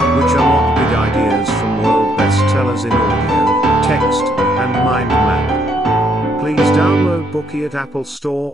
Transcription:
0.00 0.32 E1 loud
0.00 0.32 E2 loud
0.00 0.19 C#5 medium
0.00 0.19 C#6 loud
0.21 0.38 B4 medium
0.21 0.39 B5 loud
0.38 0.68 D#1 loud
0.38 0.68 D#2 medium
0.38 1.26 A4 medium
0.38 1.26 F#5 medium
0.38 1.25 A5 loud
0.76 1.07 D1 loud
0.76 1.06 D2 loud
1.12 1.32 F#3 medium
1.12 1.32 C4 medium
1.12 1.33 D4 medium
1.30 1.81 G4 medium
1.30 1.74 G5 loud
1.48 1.79 A1 medium
1.48 1.79 A2 medium
1.84 2.05 F#3 soft
1.84 2.05 C4 medium
1.84 2.05 D4 medium
1.84 2.19 A4 medium
1.84 2.13 A5 loud
2.18 2.51 G1 medium
2.18 2.50 G2 loud
2.18 2.37 G4 medium
2.18 2.38 G5 loud
2.38 2.90 C5 medium
2.38 2.90 C6 loud
2.55 2.76 G3 medium
2.55 2.77 B3 medium
2.55 2.76 D4 medium
2.91 3.23 D1 medium
2.91 3.23 D2 medium
2.91 3.10 B4 medium
2.91 3.10 B5 medium
3.10 3.29 G4 medium
3.10 3.29 G5 medium
3.29 3.49 G3 medium
3.29 3.50 B3 medium
3.29 3.50 D4 medium
3.29 3.47 A4 medium
3.29 3.48 A5 loud
3.47 3.65 B4 medium
3.47 3.66 B5 medium
3.63 3.96 D1 medium
3.63 3.96 D2 loud
3.63 3.83 A4 medium
3.63 3.83 A5 loud
3.84 4.02 G4 medium
3.84 4.03 G5 medium
4.00 4.21 G3 medium
4.00 4.21 B3 medium
4.00 4.22 D4 medium
4.00 4.20 B4 medium
4.00 4.20 B5 loud
4.20 4.38 C5 medium
4.20 4.39 C6 medium
4.38 4.70 G1 medium
4.38 4.70 G2 medium
4.38 4.56 B4 medium
4.38 4.57 B5 medium
4.56 4.75 G4 medium
4.56 4.75 G5 medium
4.74 5.04 C#1 medium
4.74 5.04 C#2 medium
4.74 4.93 F#4 medium
4.74 4.93 F#5 medium
4.93 5.11 G4 medium
4.93 5.12 G5 medium
5.10 5.43 D1 medium
5.10 5.42 D2 medium
5.10 5.46 A4 medium
5.10 5.46 F#5 medium
5.10 5.40 A5 medium
5.48 5.69 F#3 soft
5.48 5.69 C4 medium
5.48 5.70 D4 medium
5.48 5.67 G4 medium
5.48 5.67 G5 medium
5.68 5.85 F#4 medium
5.68 5.84 F#5 medium
5.85 6.17 A1 medium
5.85 6.17 A2 medium
5.85 6.56 A4 medium
5.85 6.56 F#5 medium
5.85 6.56 A5 medium
6.22 6.43 F#3 soft
6.22 6.43 C4 soft
6.22 6.43 D4 soft
6.58 6.99 G2 loud
6.58 6.99 D3 loud
6.58 7.00 B3 loud
6.58 7.00 D4 loud
6.58 7.00 G4 loud
6.58 7.00 B4 loud
6.58 7.00 G5 medium

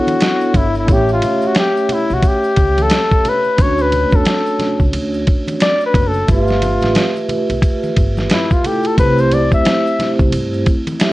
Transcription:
0.00 0.88 B3 soft
0.00 0.89 D4 soft
0.00 0.89 E4 soft
0.00 0.58 F#4 medium
0.00 0.89 A4 soft
0.00 0.89 C#5 medium
0.07 ride soft
0.07 high conga medium
0.07 shaker soft
0.20 snare loud
0.20 hi-hat pedal medium
0.20 ride medium
0.20 shaker medium
0.41 shaker soft
0.54 0.85 G1 medium
0.54 0.76 E4 medium
0.54 kick medium
0.54 ride medium
0.54 low conga medium
0.54 shaker soft
0.75 0.94 E4 medium
0.75 shaker soft
0.86 1.19 A1 medium
0.86 3.53 A3 medium
0.86 3.54 C#4 medium
0.86 3.55 G4 medium
0.86 3.54 E5 medium
0.86 kick loud
0.86 ride medium
0.86 shaker medium
0.91 1.11 G4 medium
0.91 3.55 C#5 medium
1.09 shaker soft
1.13 1.48 F4 medium
1.22 ride medium
1.22 low conga medium
1.22 shaker soft
1.42 shaker soft
1.46 1.58 F#4 medium
1.55 snare loud
1.55 hi-hat pedal soft
1.55 ride medium
1.55 shaker medium
1.59 1.94 G4 medium
1.77 shaker soft
1.89 2.15 E4 medium
1.89 ride medium
1.89 low conga medium
1.89 shaker soft
2.10 2.22 B1 medium
2.10 2.29 F#4 medium
2.10 shaker soft
2.23 kick medium
2.23 ride medium
2.23 shaker medium
2.28 2.83 G4 medium
2.44 shaker soft
2.56 2.87 C#2 medium
2.56 kick medium
2.56 ride medium
2.56 shaker soft
2.78 ride soft
2.78 high conga medium
2.78 shaker soft
2.82 3.30 A4 loud
2.90 snare loud
2.90 hi-hat pedal medium
2.90 ride medium
2.90 shaker medium
3.11 kick medium
3.11 shaker soft
3.25 3.63 B4 loud
3.25 ride medium
3.25 low conga medium
3.25 shaker soft
3.44 shaker soft
3.56 4.07 D2 loud
3.56 6.23 A3 medium
3.56 6.24 C#4 medium
3.56 6.24 D4 medium
3.56 6.25 F#4 medium
3.56 kick loud
3.56 ride medium
3.56 shaker medium
3.61 6.25 C#5 medium
3.61 3.83 C#5 loud
3.78 4.17 B4 loud
3.78 shaker soft
3.92 ride medium
3.92 low conga medium
3.92 shaker soft
4.11 4.24 E2 medium
4.11 4.81 A4 medium
4.11 kick medium
4.11 shaker soft
4.25 snare loud
4.25 hi-hat pedal soft
4.25 ride medium
4.25 shaker medium
4.46 shaker soft
4.59 snare soft
4.59 ride medium
4.59 low conga medium
4.59 shaker soft
4.79 4.92 C#2 medium
4.79 kick medium
4.79 shaker soft
4.93 5.23 D2 medium
4.93 ride medium
4.93 shaker medium
5.14 shaker soft
5.27 kick medium
5.27 ride medium
5.27 shaker soft
5.47 ride soft
5.47 high conga medium
5.47 shaker soft
5.60 5.82 D5 loud
5.60 snare loud
5.60 hi-hat pedal medium
5.60 ride medium
5.60 shaker medium
5.81 shaker soft
5.86 6.09 B4 loud
5.94 6.24 F#1 loud
5.94 kick medium
5.94 ride medium
5.94 low conga medium
5.94 shaker soft
6.07 6.29 A4 loud
6.13 shaker soft
6.26 6.77 G1 loud
6.26 8.59 A3 medium
6.26 8.60 F4 medium
6.26 8.61 G4 medium
6.26 8.60 E5 medium
6.26 kick loud
6.26 ride medium
6.26 shaker medium
6.31 7.26 F4 medium
6.31 8.61 B4 medium
6.47 snare soft
6.47 shaker soft
6.62 ride medium
6.62 high conga soft
6.62 low conga medium
6.62 shaker soft
6.81 6.94 A1 medium
6.81 snare soft
6.81 ride soft
6.81 shaker soft
6.95 snare loud
6.95 hi-hat pedal medium
6.95 ride medium
6.95 high conga medium
6.95 shaker medium
7.16 shaker soft
7.29 ride medium
7.29 high conga soft
7.29 low conga medium
7.29 shaker soft
7.49 7.61 B1 medium
7.49 ride soft
7.49 shaker soft
7.62 kick medium
7.62 ride medium
7.62 shaker medium
7.83 high conga medium
7.83 shaker soft
7.96 8.27 G1 medium
7.96 kick medium
7.96 ride medium
7.96 shaker soft
8.17 snare soft
8.17 high conga medium
8.17 shaker soft
8.30 8.54 E4 medium
8.30 snare loud
8.30 hi-hat pedal medium
8.30 ride medium
8.30 shaker medium
8.51 8.68 F4 medium
8.51 kick medium
8.51 shaker soft
8.63 8.94 A3 soft
8.63 8.96 E4 soft
8.63 8.98 F4 soft
8.63 8.98 G4 soft
8.63 8.88 G4 medium
8.63 8.98 A4 medium
8.63 ride medium
8.63 low conga medium
8.63 shaker soft
8.83 8.99 A4 medium
8.83 ride soft
8.83 shaker soft
8.95 9.46 C2 loud
8.95 11.12 A3 medium
8.95 11.12 C4 medium
8.95 11.12 E4 medium
8.95 10.64 G4 medium
8.95 kick loud
8.95 ride medium
8.95 shaker medium
8.99 9.22 B4 loud
8.99 10.64 C5 medium
9.18 9.35 C5 medium
9.18 shaker soft
9.32 9.53 D5 medium
9.32 ride medium
9.32 low conga medium
9.32 shaker soft
9.52 9.64 D2 medium
9.52 10.16 E5 loud
9.52 kick medium
9.52 shaker soft
9.65 snare loud
9.65 hi-hat pedal soft
9.65 ride medium
9.65 shaker medium
9.87 shaker soft
9.99 snare soft
9.99 ride medium
9.99 low conga medium
9.99 shaker soft
10.19 10.31 C2 medium
10.19 kick medium
10.19 shaker soft
10.32 10.62 G2 medium
10.32 ride medium
10.32 shaker medium
10.54 shaker soft
10.66 kick medium
10.66 ride medium
10.66 shaker soft
10.87 ride soft
10.87 high conga medium
10.87 shaker soft
11.00 11.12 G4 medium
11.00 11.12 E5 medium
11.00 snare loud
11.00 hi-hat pedal medium
11.00 ride medium
11.00 shaker medium

